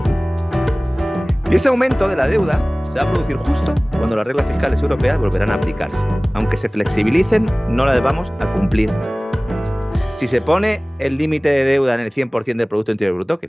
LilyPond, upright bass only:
\new Staff \with { instrumentName = "Upright bass" } { \clef bass \time 4/4 \key e \dorian \tempo 4 = 97 e,8. b,,8. e,8. e,16 r8 e,16 r16 d,16 r16 | d,8. a,,8. d,8. d,16 r8 d,16 r16 d,16 r16 | g,,8. d,8. g,,8. g,,16 r8 g,,16 r16 a,,16 r16 | a,,8. e,8. a,,8. a,,16 r8 a,,8 g,,16 r16 |
e,2. r4 | }